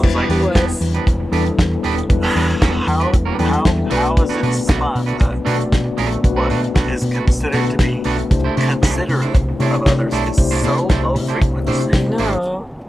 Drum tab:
CC |x---------------|----------------|----------------|----------------|
HH |--oxx-oxx-oxx-ox|x-oxx-oxx-oxx-ox|x-oxx-oxx-oxx-ox|x-oxx-oxx-oxx-ox|
SD |----o-------o---|----o-------o---|----o-------o---|----o-------o---|
BD |o---o---o---o---|o---o---o---o---|o---o---o---o---|o---o---o---o---|

CC |----------------|----------------|
HH |x-oxx-oxx-oxx-ox|x-oxx-oxx-oxx-ox|
SD |----o-------o---|----o-------o---|
BD |o---o---o---o---|o---o---o---o---|